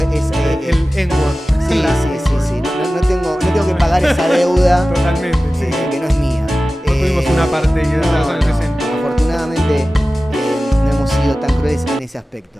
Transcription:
Already playing: C#2 E4
0.15 E4 A4, closed hi-hat
0.33 B1 C#4 E4 A4, closed hi-hat
0.72 C#2, kick, cross-stick, closed hi-hat
0.92 closed hi-hat
1.10 C#2 C#4 E4 F#4 A4, open hi-hat
1.49 D2 E4, kick, closed hi-hat
1.68 closed hi-hat
1.86 B1 D4 F#4 A4, closed hi-hat
2.08 D4
2.25 A1, kick, cross-stick, closed hi-hat
2.46 closed hi-hat
2.64 D4 F#4 A4, closed hi-hat
2.84 F#4 A4, closed hi-hat
3.03 kick, closed hi-hat
3.23 F#4 A4, closed hi-hat
3.41 E2 D4 E4 F#4 A4, closed hi-hat
3.61 closed hi-hat
3.79 D2 D4, kick, cross-stick, closed hi-hat
3.99 closed hi-hat
4.17 C#4 D4 F#4 A4, cross-stick, open hi-hat
4.38 closed hi-hat
4.57 A1, kick, closed hi-hat
4.77 closed hi-hat
4.94 C#2 C#4 E4 A4, closed hi-hat
5.15 B3, closed hi-hat
5.33 E2, kick, cross-stick, closed hi-hat
5.54 closed hi-hat
5.71 C#4 E4 A4, closed hi-hat
5.91 E4 A4, closed hi-hat
6.10 C#2, kick, closed hi-hat
6.30 E4 A4, closed hi-hat
6.48 B1 C#4 E4 A4, closed hi-hat
6.69 closed hi-hat
6.87 C#2, kick, cross-stick, closed hi-hat
7.06 closed hi-hat
7.25 C#2 C#4 E4 F#4 A4, open hi-hat
7.64 D2 E4, kick, closed hi-hat
7.84 closed hi-hat
8.02 B1 D4 F#4 A4, closed hi-hat
8.23 D4, closed hi-hat
8.41 A1, kick, cross-stick, closed hi-hat
8.61 closed hi-hat
8.79 B3 D4 F#4 A4, closed hi-hat
9.00 F#4 A4
9.18 kick, closed hi-hat
9.38 F#4 A4, closed hi-hat
9.56 E2 A3 D4 F#4 A4, closed hi-hat
9.77 closed hi-hat
9.95 D2 A3, kick, cross-stick, closed hi-hat
10.15 closed hi-hat
10.32 C#4 D4 F#4 A4, open hi-hat
10.72 A1, kick, closed hi-hat
10.91 closed hi-hat
11.09 C#2 C#4 E4 A4, closed hi-hat
11.32 B3
11.48 E2, kick, cross-stick, closed hi-hat
11.69 closed hi-hat
11.86 C#4 E4 A4, closed hi-hat

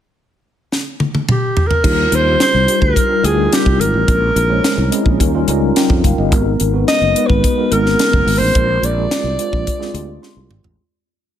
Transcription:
0.72 snare
1.00 high tom
1.15 high tom
1.29 G4, mid tom
1.57 floor tom
1.67 A#4, floor tom
1.83 D#2 G3 D4 D#4 F4 A#4, kick, crash
2.12 D#2 C5, closed hi-hat
2.25 G3 D4 D#4 F4 G4
2.40 C5, snare, closed hi-hat
2.54 C2
2.67 G3 D4 D#4 F4 G4, closed hi-hat
2.81 D2 A#4, kick
2.96 kick, closed hi-hat
3.09 G3 D4 D#4 F4 A#4
3.23 D2 G3 D4 D#4 F4 G4 G#4, closed hi-hat
3.53 G4, snare, closed hi-hat
3.66 C2, kick
3.79 G#1 A#4, closed hi-hat
3.94 A1
4.07 A#1 G#3 C4 C#4 E4 A#4, kick, closed hi-hat
4.36 A#1, closed hi-hat
4.49 G#3 C#4 E4 C5 C#5
4.64 snare, closed hi-hat
4.78 C2
4.91 G#3 C4 C#4 E4 G#4, closed hi-hat
5.06 A#1, kick
5.19 D#2 G3 C#4 D#4 F4 A#4, kick, closed hi-hat
5.34 G3 C#4 D#4 F4 A#4
5.48 C#2 G3 C#4 D#4 F4 A#4, closed hi-hat
5.76 A#4 G5, snare, closed hi-hat
5.90 F2, kick
6.04 F#1 F5, kick, closed hi-hat
6.18 G1 G4 D#5
6.31 G#1 G#3 B3 D#4 F#4 A#4, kick, closed hi-hat
6.60 G#1, closed hi-hat
6.73 G#3 B3 D#4 F#4 B4
6.88 D#5, snare, closed hi-hat
7.01 F#1
7.15 G#3 B3 D#4 F#4 B4, closed hi-hat
7.27 G#1 B4, kick
7.44 kick, closed hi-hat
7.57 G#3 B3 D#4 F#4 A#4
7.71 G#1 G#3 B3 D#4 F#4 A#4, closed hi-hat
7.86 snare
7.99 snare, closed hi-hat
8.13 F#1, kick
8.27 G#1, open hi-hat
8.38 A1 C5
8.54 A#1 G#3 C4 D4 F4 A#4, kick, closed hi-hat
8.82 A#1 D5, closed hi-hat
8.97 G#3 C4 D4 F4 G4
9.11 snare, closed hi-hat
9.24 C2
9.38 G#3 C4 D4 F4 C5, closed hi-hat
9.53 A#1, kick
9.67 kick, closed hi-hat
9.79 G#3 C4 D4 F4 G#4, snare
9.94 D2 G#3 C4 D4 F4 G4, closed hi-hat
10.23 C6, snare
10.36 C2
10.51 G#1, mid tom
10.64 A1, floor tom

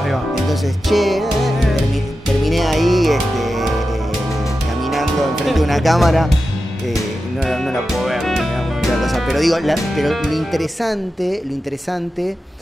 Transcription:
Already playing: G2 C3 E3 B3 D4 G4
0.20 E3 B3 C4 D4 G4, muted upright bass stroke
0.37 F#2 C3 E3 B3 D4, kick, hi-hat pedal, ride
0.84 E2 E3 G#3 C4 D4 E4 G4 G#4, kick, ride
1.16 D3 C4 G4 G#4
1.31 C2 E3 C4 D4 G#4, kick, snare, hi-hat pedal, ride
1.62 E3 G#3 C4 D4 G4, kick, ride
1.78 G#1 E3 C4 D4 G#4, kick, ride
2.09 muted upright bass stroke
2.25 G1 E3 C4 D4 G#4, kick, hi-hat pedal, ride
2.57 G3 A#3 D4 F4, ride
2.73 A1 G3 A3 B3 C4 E4 G4 B4, kick, ride
3.04 E3 B3 C4 G4, ride
3.19 G1 A3 C4 G4 B4, kick, hi-hat pedal, ride
3.51 E3 B3 C4 G4
3.67 B1 A3 C4 G4 B4, kick, ride
3.98 G3 B3 C4 E4
4.13 C2 E3 A3 B3 C4 G4 B4, kick, hi-hat pedal, ride
4.29 snare
4.45 snare
4.60 D2 D3 D#3 F#3 A3 C4 D#4 F#4, kick, ride
4.91 snare
5.07 E2 D3 F#3 C4 D#4, kick, hi-hat pedal, ride
5.38 ride
5.54 D#2 D3 F#3 C4 D#4, floor tom
5.70 mid tom
5.86 mid tom
6.01 D2 D3 D#3 F#3 A3 C4 D4 D#4 F#4, snare, hi-hat pedal
6.32 kick, crash
6.48 G2 F#3 B3 D4, kick
6.79 ride
6.95 F#2 G2 F#3 B3 D4, kick, snare, hi-hat pedal, ride
7.41 E2 G2 F#3 B3 D4 F#4, kick, ride
7.73 G3 A3 D4 F#4 B4
7.89 D2 G2 F#3 B3 D4, kick, snare, hi-hat pedal, ride
7.93 D4
8.20 G3 A#3 C4 D4 E4 F#4, ride
8.36 C2 C3 G3 A#3 E4, kick, ride
8.40 E4
8.70 D4
8.82 A#1 C3 G3 A#3 C4 D4 E4 A#4, kick, snare, hi-hat pedal, ride
8.87 C4
9.14 B3, ride
9.29 D2 C3 G3 A#3 E4, kick, ride
9.61 D3 G3 A#3 C4 D4 F#4
9.76 E2 C3 G3 A#3 E4, kick, snare, hi-hat pedal, ride
9.80 G3
10.10 A#3
10.23 F2 F3 C4 D4 A4, kick, ride
10.28 A3
10.43 G3
10.58 A3

